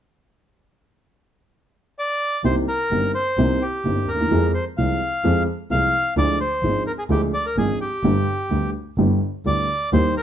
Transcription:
1.99 D5
2.44 C2 C3 D#3 A#3 C4 G4 C5
2.68 A#4
2.91 G1 G2 D#3 A#3 C4 G4
3.15 C5
3.37 C2 C3 D#3 A#3 C4 G4
3.62 G4
3.85 G1 G2 D#3 A#3 C4 G4
4.07 D#2 A#4
4.14 D2
4.21 D#2
4.26 E2
4.31 F2 F3 G#3 C4 G#4
4.54 C5
4.77 C2 C3 F3 G#3 C4 G#4 F5
5.24 F2 F3 G#3 C4 G#4
5.70 C2 C3 F3 G#3 C4 G#4 F5
6.17 D2 D3 F3 G#3 D4 G#4 D5
6.41 C5
6.63 G#1 G#2 F3 G#3 D4 G#4
6.87 A#4
6.98 G#4
7.09 D2 D3 F3 G#3 D4 G4 G#4
7.34 D5
7.46 A#4
7.57 G#1 G#2 F3 G#3 D4 G#4
7.81 G4
8.03 G1 G2 D3 G3 B3 G4
8.50 D2 D3 G3 B3 G4
8.98 G1 G2 D3 G3 B3 G4
9.45 D2 D3 G3 B3 G4 D5
9.93 D#2 D#3 G3 A#3 G4 C5
10.17 A#4

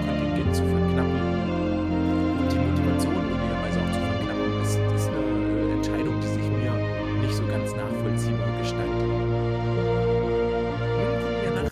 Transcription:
Already playing: D2 D3 F3 A3 D4 F4 A4 D5 F5 A5
0.00 D#5
0.28 F2
0.32 F3
0.37 F4
0.41 F2 C5
0.46 F1 F2 G4 D5
0.93 A3 F4 A4 C5 F5
1.19 F4
1.41 F1 F2 D#4 F4 C5
1.87 F3 C4 F4 A#4 C5 F5
2.34 F1 F2 C3 D4 C5
2.80 A3 F4 A4 C5 D5 F5
3.26 F1 F2 C4 F4
3.72 F3 A3 F4 C5 F5
4.02 G#2
4.06 C4
4.11 D#4 G#4
4.18 G#1 G#2 G#3 C4 D#4 C5
4.65 G#3 D#4 G#4 C5
5.11 G#1 G#2 D#4 C5
5.57 G#3 C4 D#4 A#4 C5
6.03 G#1 G#2 D#3 C5
6.51 G#3 D#4 G#4 C5 D#5
6.97 G#1 G#2 D#4 D5
7.43 G#3 C4 D#4 C5
7.71 A#2
7.76 A#3
7.81 D4
7.85 F4
7.89 A#1 A#2 F4 D5
8.35 F3 F4 A#4 D5 F5
8.82 A#1 A#2 D4 A#4
9.29 F3 A#3 A#4 D5 F5
9.76 A#1 A#2 F3 A#4
10.23 F3 F4 A#4 D5 F5
10.70 A#1 A#2 D4 A#4 D5
11.15 F3 A#3 A#4 D5 F5
11.44 D3
11.49 A3
11.53 D4
11.58 D2 F3 F4 A4
11.63 D2 D5 F5

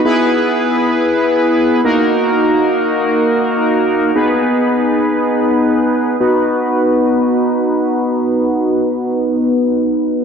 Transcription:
0.05 B3 E4 G#4 B4
1.84 A#3 D#4 F#4 A#4
4.15 B3 D#4 G#4 B4
6.20 B3 D#4 F#4 B4

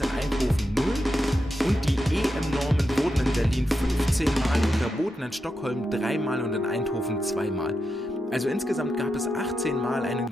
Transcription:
Already playing: F1
0.03 snare, closed hi-hat
0.22 closed hi-hat
0.32 snare
0.40 closed hi-hat
0.50 kick
0.59 closed hi-hat
0.77 G1, snare, closed hi-hat
0.87 snare
0.95 closed hi-hat
1.05 snare
1.14 snare, closed hi-hat
1.19 snare, closed hi-hat
1.24 snare, closed hi-hat
1.28 snare, closed hi-hat
1.32 kick, closed hi-hat
1.51 open hi-hat
1.60 snare
1.69 kick, closed hi-hat
1.88 G#1, kick, closed hi-hat
1.98 snare
2.06 kick, closed hi-hat
2.16 snare
2.24 A#1, snare, closed hi-hat
2.43 closed hi-hat
2.53 snare
2.61 closed hi-hat
2.71 kick
2.79 kick, closed hi-hat
2.89 snare
2.98 snare, closed hi-hat
3.16 G#1, closed hi-hat
3.26 snare
3.34 closed hi-hat
3.44 kick
3.53 closed hi-hat
3.71 A#1, snare, closed hi-hat
3.81 snare
3.90 closed hi-hat
3.99 snare
4.08 G#1, kick, closed hi-hat
4.27 G#1, snare, closed hi-hat
4.36 snare, closed hi-hat
4.45 D#2, snare, closed hi-hat
4.55 snare, closed hi-hat
4.63 snare, closed hi-hat
4.73 snare, closed hi-hat
4.82 G#3 D#4 F4 G4
7.76 A#3 B3 F#4 G#4

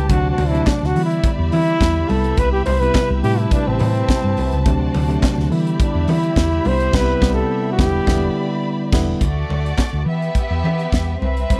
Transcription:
Already playing: C3 G3 A3 E4 G4 A5
0.09 D2 C3 F#3 A3 D4 F#4 C5 D5, kick, closed hi-hat, muted conga
0.30 F#4
0.38 D2, open hi-hat, muted conga
0.48 C3 E4
0.52 F#3 A3 D4, closed hi-hat
0.66 D4, kick, snare, closed hi-hat, high conga
0.82 D2, snare
0.86 F#4
0.95 D3 E3 G3 B3 E4 G4 D5 E5 B5, open hi-hat
1.05 E4
1.11 closed hi-hat
1.24 kick, closed hi-hat, muted conga
1.39 E2
1.52 E3 E4, open hi-hat, muted conga, low conga
1.68 closed hi-hat
1.81 E2, kick, snare, closed hi-hat, high conga
2.08 C2 C3 G3 B3 E4 A4 B4, open hi-hat, high conga
2.24 closed hi-hat
2.37 C2 B4, kick, closed hi-hat, muted conga
2.53 G4
2.66 C2 C5, open hi-hat, muted conga
2.81 C3 G3 B3 E4 B4, closed hi-hat
2.94 kick, snare, closed hi-hat, high conga
3.10 C2
3.23 A2 C3 G3 A3 E4 G4 A5, open hi-hat
3.39 E4, closed hi-hat
3.51 D4, kick, closed hi-hat, muted conga
3.67 A1 C4
3.79 A2, open hi-hat, low conga
3.95 closed hi-hat
4.09 kick, snare, closed hi-hat, high conga
4.24 G2
4.37 C2, open hi-hat, high conga
4.52 C#2, closed hi-hat
4.65 D2 C3 F#3 A3 D4 F#4 C5 D5, kick, closed hi-hat, muted conga
4.94 D2, open hi-hat, muted conga
5.08 C3 F#3 A3 D4, closed hi-hat
5.22 kick, snare, closed hi-hat, high conga
5.38 D2, snare
5.50 D3 E3 G3 B3 E4 G4 D5 E5 B5, open hi-hat
5.67 closed hi-hat
5.80 D4, kick, closed hi-hat, muted conga
5.95 E2
6.08 E3 E4, open hi-hat, low conga
6.23 closed hi-hat
6.36 E2, kick, snare, closed hi-hat, high conga
6.64 C2 C3 G3 B3 C4 D4 C5, open hi-hat, high conga
6.72 E4
6.80 closed hi-hat
6.93 C2 C3 G3 B3 B4, kick, snare, crash
7.01 E4
7.21 C2 C3 G3 B3, kick, snare
7.34 A4
7.72 G4
7.78 E1 D3 G3 B3 E4 D5 B5, kick, snare
8.07 E1 D3 G3 B3 E4, kick, snare
8.92 E1 D3 G3 B3 E4, kick, snare, crash
9.21 D2 A3 F#4 D5, kick, closed hi-hat, muted conga
9.49 D2, muted conga
9.66 closed hi-hat
9.77 kick, snare, closed hi-hat, high conga
9.93 D2
10.06 E3 B3 G4 E5
10.22 closed hi-hat
10.35 kick, closed hi-hat, muted conga
10.50 E2
10.64 E3, muted conga, low conga
10.79 closed hi-hat
10.92 E2, kick, snare, closed hi-hat, high conga
11.21 C2 C4 B4 E5, high conga
11.37 closed hi-hat
11.50 C2, kick, closed hi-hat, muted conga

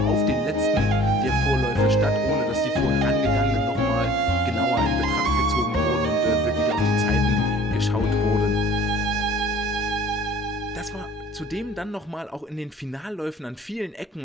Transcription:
Already playing: G#2 D#3 G#3 C4 D#4 G#4
0.05 D#5
0.27 D#2 G#3 C4 D#4 G#4
0.54 G#3 C4 D#4 G#4 D#5
0.76 G#1 G#2 D#3 F3 G#3 C4 G#4 G#5
0.91 F5
1.03 G5
1.26 C2 F3 G#3 C4 G#4 G#5
1.75 G#1 G#3 C4 D#4 A#4 C5
2.03 D#5
2.24 D#2 G#3
2.28 C4 D#4 A#4
2.52 C4 D#4 A#4 D#5
2.75 C#2 C#3 G#3 C#4 F4 G#4 G#5
2.87 G#5
3.01 D#5
3.24 G#1 G#3 C#4 F4 G#4 F5
3.54 C#4 F4 G#4
3.75 A#1 A#2 F3 C4 C#4 F4 C#5
4.04 F5
4.27 F2 F3 C4 C#4 F4
4.54 C4 C#4 F4 F5
4.76 C#2 C#3 F3 G#3 D#4 F4 A#5
4.89 G#5
5.03 C6
5.25 C#2 F3 G#3 D#4 F4 C#6
5.74 D#2 D#3 A#3 D#4 G4 C#5
6.04 D#5
6.24 D#2 D#3 A#3 D#4 G4
6.54 A#3 D#4 G4 D#5
6.72 A#5
6.77 G#1 G#2 D#3 G#3 C4 D#4 G#4 G#5
7.08 C2
7.36 A#1 G#3 C4 D#4 G#4
7.71 G#1 G#3 C4 D#4 G#4
7.97 G#1 G#2
8.01 D#3 G#3 G#5
8.07 C4 D#4
8.13 G#4

